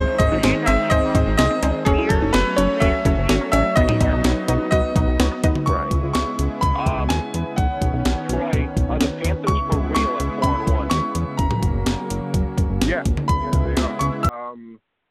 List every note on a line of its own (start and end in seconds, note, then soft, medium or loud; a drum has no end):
0.00 1.85 D#3 medium
0.00 1.85 G#3 medium
0.00 0.16 C4 loud
0.00 1.85 C4 medium
0.00 0.16 D#4 medium
0.00 0.16 G#4 medium
0.00 0.16 C5 loud
0.00 0.20 C5 loud
0.08 0.26 D#4 medium
0.18 0.29 G#1 loud
0.18 0.40 C4 medium
0.18 0.40 D#4 medium
0.18 0.40 G#4 medium
0.18 0.40 C5 medium
0.18 0.68 D#5 loud
0.18 kick loud
0.18 closed hi-hat medium
0.32 0.41 G#1 loud
0.32 0.50 D#4 medium
0.43 0.53 G#1 medium
0.43 0.63 C4 medium
0.43 0.63 D#4 medium
0.43 0.63 G#4 medium
0.43 0.64 C5 medium
0.43 snare loud
0.43 closed hi-hat medium
0.66 0.77 G#1 loud
0.66 0.86 C4 medium
0.66 0.87 C4 medium
0.66 0.87 D#4 medium
0.66 0.87 G#4 medium
0.66 0.87 C5 medium
0.66 0.91 E5 loud
0.66 closed hi-hat medium
0.90 1.01 G#1 loud
0.90 1.10 C4 medium
0.90 1.11 C4 loud
0.90 1.11 D#4 medium
0.90 1.11 G#4 medium
0.90 1.11 C5 loud
0.90 1.36 D#5 loud
0.90 kick loud
0.90 closed hi-hat medium
1.15 1.24 G#1 loud
1.15 1.35 C4 medium
1.15 1.35 D#4 medium
1.15 1.33 D#4 medium
1.15 1.35 G#4 medium
1.15 1.35 C5 medium
1.15 kick medium
1.15 closed hi-hat medium
1.27 1.36 G#1 loud
1.37 1.48 C2 loud
1.37 1.59 C4 medium
1.37 1.59 D#4 medium
1.37 1.59 G#4 medium
1.37 1.59 C5 medium
1.37 1.71 D#5 loud
1.37 snare loud
1.37 closed hi-hat medium
1.51 1.60 C4 medium
1.63 1.72 C#2 medium
1.63 1.81 C4 medium
1.63 1.83 C4 medium
1.63 1.83 D#4 medium
1.63 1.83 G#4 medium
1.63 1.83 C5 medium
1.63 closed hi-hat medium
1.63 cowbell medium
1.85 1.96 F#1 loud
1.85 5.64 F#3 medium
1.85 3.75 A3 medium
1.85 1.96 C#4 loud
1.85 3.75 C#4 medium
1.85 2.06 C#4 loud
1.85 2.06 F#4 medium
1.85 2.08 G#4 medium
1.85 2.06 A4 medium
1.85 2.06 C#5 loud
1.85 kick loud
1.85 closed hi-hat medium
1.98 2.17 E4 medium
2.09 2.20 F#1 loud
2.09 2.30 C#4 medium
2.09 2.30 F#4 medium
2.09 2.32 A4 medium
2.09 2.30 A4 medium
2.09 2.30 C#5 medium
2.09 kick loud
2.09 closed hi-hat medium
2.22 2.32 F#1 medium
2.22 2.40 D#4 medium
2.33 2.44 F#1 loud
2.33 2.54 C#4 medium
2.33 2.54 F#4 medium
2.33 2.54 A4 medium
2.33 2.58 B4 loud
2.33 2.54 C#5 medium
2.33 snare loud
2.33 closed hi-hat medium
2.56 2.67 F#1 loud
2.56 2.78 C#4 medium
2.56 2.76 C#4 medium
2.56 2.78 F#4 medium
2.56 2.78 A4 medium
2.56 2.82 C#5 medium
2.56 2.78 C#5 medium
2.56 closed hi-hat medium
2.80 2.91 F#1 loud
2.80 3.02 C#4 loud
2.80 3.00 C#4 medium
2.80 3.02 F#4 medium
2.80 3.02 A4 medium
2.80 3.02 C#5 loud
2.80 3.50 E5 loud
2.80 kick loud
2.80 closed hi-hat medium
3.05 3.15 F#1 loud
3.05 3.25 C#4 medium
3.05 3.24 E4 medium
3.05 3.25 F#4 medium
3.05 3.25 A4 medium
3.05 3.25 C#5 medium
3.05 kick medium
3.05 closed hi-hat medium
3.17 3.27 F#1 loud
3.29 3.39 G#1 loud
3.29 3.49 C#4 medium
3.29 3.49 F#4 medium
3.29 3.49 A4 medium
3.29 3.49 C#5 medium
3.29 snare loud
3.29 closed hi-hat medium
3.41 3.50 C#4 medium
3.52 3.63 A1 loud
3.52 3.73 C#4 medium
3.52 3.71 C#4 medium
3.52 3.73 F#4 medium
3.52 3.73 A4 medium
3.52 3.73 C#5 medium
3.52 3.77 E5 loud
3.52 closed hi-hat medium
3.52 cowbell medium
3.76 3.86 B1 loud
3.76 3.86 B3 loud
3.76 5.66 B3 medium
3.76 3.97 D#4 loud
3.76 5.66 D#4 medium
3.76 3.97 F#4 medium
3.76 3.97 B4 medium
3.76 4.69 D#5 loud
3.76 3.97 D#5 loud
3.76 kick loud
3.76 closed hi-hat medium
3.89 4.07 D#4 medium
3.89 mid tom loud
4.01 4.10 B1 loud
4.01 4.21 D#4 medium
4.01 4.21 F#4 medium
4.01 4.21 B4 medium
4.01 4.21 D#5 medium
4.01 kick medium
4.01 closed hi-hat medium
4.01 cowbell medium
4.13 4.22 B1 loud
4.13 4.31 D#4 medium
4.24 4.34 B1 loud
4.24 4.44 D#4 medium
4.24 4.44 F#4 medium
4.24 4.44 B4 medium
4.24 4.44 C#5 medium
4.24 snare loud
4.24 closed hi-hat medium
4.48 4.58 B1 loud
4.48 4.67 B3 medium
4.48 4.68 D#4 medium
4.48 4.68 F#4 medium
4.48 4.68 B4 medium
4.48 4.68 D#5 loud
4.48 closed hi-hat medium
4.71 4.82 B1 loud
4.71 4.90 B3 medium
4.71 4.92 D#4 loud
4.71 4.92 F#4 medium
4.71 4.92 B4 medium
4.71 5.39 D#5 medium
4.71 4.92 D#5 loud
4.71 kick loud
4.71 closed hi-hat medium
4.96 5.05 B1 medium
4.96 5.16 D#4 medium
4.96 5.14 D#4 medium
4.96 5.16 F#4 medium
4.96 5.16 B4 medium
4.96 5.16 D#5 medium
4.96 kick medium
4.96 closed hi-hat medium
5.08 5.17 B1 loud
5.20 5.29 C#2 loud
5.20 5.40 D#4 medium
5.20 5.40 F#4 medium
5.20 5.40 B4 medium
5.20 5.40 C#5 medium
5.20 snare loud
5.20 closed hi-hat medium
5.32 5.41 B3 medium
5.44 5.53 D#2 loud
5.44 5.62 B3 medium
5.44 5.64 D#4 medium
5.44 5.63 F#4 medium
5.44 5.63 B4 medium
5.44 5.64 D#5 loud
5.44 kick loud
5.44 closed hi-hat medium
5.55 mid tom medium
5.66 5.77 C#2 loud
5.66 7.56 C#3 medium
5.66 7.56 G#3 medium
5.66 9.45 B3 medium
5.66 7.56 E4 medium
5.66 6.12 C#6 loud
5.66 kick loud
5.66 closed hi-hat medium
5.91 6.01 C#2 medium
5.91 kick medium
5.91 closed hi-hat medium
6.03 6.13 C#2 medium
6.13 6.24 C#2 medium
6.13 6.63 C#6 medium
6.13 snare loud
6.13 closed hi-hat medium
6.39 6.48 C#2 loud
6.39 closed hi-hat medium
6.61 6.72 C#2 loud
6.61 7.11 B5 medium
6.61 kick medium
6.61 closed hi-hat medium
6.86 6.96 C#2 loud
6.86 kick medium
6.86 closed hi-hat medium
6.98 7.08 C#2 medium
7.09 7.20 D#2 medium
7.09 7.59 G#5 medium
7.09 snare loud
7.09 closed hi-hat medium
7.34 7.43 E2 loud
7.34 closed hi-hat medium
7.56 7.67 B1 loud
7.56 9.46 D#3 medium
7.56 9.46 C#4 medium
7.56 9.20 F#5 medium
7.56 kick loud
7.56 closed hi-hat medium
7.82 7.91 B1 medium
7.82 kick medium
7.82 closed hi-hat medium
7.94 8.03 B1 medium
8.05 8.15 B1 medium
8.05 snare loud
8.05 closed hi-hat medium
8.29 8.39 B1 loud
8.29 closed hi-hat medium
8.53 8.63 B1 loud
8.53 kick medium
8.53 closed hi-hat medium
8.77 8.86 B1 medium
8.77 kick medium
8.77 closed hi-hat medium
8.89 8.98 B1 medium
9.01 9.10 C#2 loud
9.01 snare loud
9.01 closed hi-hat medium
9.24 9.34 D#2 medium
9.24 closed hi-hat medium
9.47 9.58 C#2 loud
9.47 14.29 C#3 medium
9.47 11.37 G#3 medium
9.47 11.37 B3 medium
9.47 11.37 E4 medium
9.47 9.92 C#6 loud
9.47 kick loud
9.47 closed hi-hat medium
9.72 9.82 C#2 loud
9.72 kick medium
9.72 closed hi-hat medium
9.84 9.94 C#2 medium
9.95 10.05 C#2 medium
9.95 10.44 C#6 loud
9.95 snare loud
9.95 closed hi-hat medium
10.20 10.29 C#2 loud
10.20 closed hi-hat medium
10.42 10.53 C#2 medium
10.42 10.92 B5 medium
10.42 kick medium
10.42 closed hi-hat medium
10.67 10.77 C#2 loud
10.67 kick medium
10.67 closed hi-hat medium
10.79 10.89 C#2 medium
10.90 11.01 D#2 loud
10.90 11.35 C#6 loud
10.90 snare loud
10.90 closed hi-hat medium
11.15 11.25 E2 medium
11.15 closed hi-hat medium
11.37 11.48 F#1 loud
11.37 13.27 F#3 medium
11.37 13.27 A#3 medium
11.37 13.01 A#5 medium
11.37 kick loud
11.37 closed hi-hat medium
11.51 mid tom medium
11.62 11.72 F#1 loud
11.62 kick medium
11.62 closed hi-hat medium
11.75 11.84 F#1 medium
11.86 11.96 F#1 loud
11.86 snare loud
11.86 closed hi-hat medium
12.10 12.20 F#1 loud
12.10 closed hi-hat medium
12.34 12.43 F#1 medium
12.34 kick medium
12.34 closed hi-hat medium
12.58 12.67 F#1 medium
12.58 kick medium
12.58 closed hi-hat medium
12.70 12.79 F#1 loud
12.82 12.91 G#1 loud
12.82 snare loud
12.82 closed hi-hat medium
13.05 13.15 A#1 medium
13.05 kick medium
13.05 closed hi-hat medium
13.17 mid tom medium
13.28 13.39 C#2 loud
13.28 14.29 G#3 medium
13.28 14.29 B3 medium
13.28 14.29 E4 medium
13.28 14.02 B5 medium
13.28 kick loud
13.28 closed hi-hat medium
13.53 13.62 C#2 medium
13.53 kick medium
13.53 closed hi-hat medium
13.65 13.75 C#2 medium
13.77 13.86 C#2 loud
13.77 snare loud
13.77 closed hi-hat medium
13.99 14.10 C#2 medium
13.99 14.05 C#6 medium
13.99 closed hi-hat medium
14.23 14.29 C#2 loud
14.23 14.29 E6 loud
14.23 kick medium
14.23 closed hi-hat medium